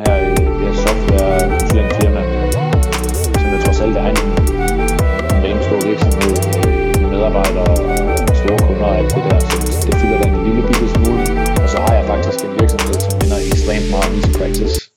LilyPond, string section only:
\new Staff \with { instrumentName = "String section" } { \clef bass \time 4/4 \key e \minor \tempo 4 = 146 << { <e g'>1 | <dis fis'>1 | <e g'>1~ | <e g'>1~ |
<e g'>1 | <dis fis'>1 | <e g'>1~ | <e g'>1 |
r1 | } \\ { b,1~ | b,1~ | b,1 | c'1 |
b,1~ | b,1~ | b,1 | c'1 |
r1 | } >> }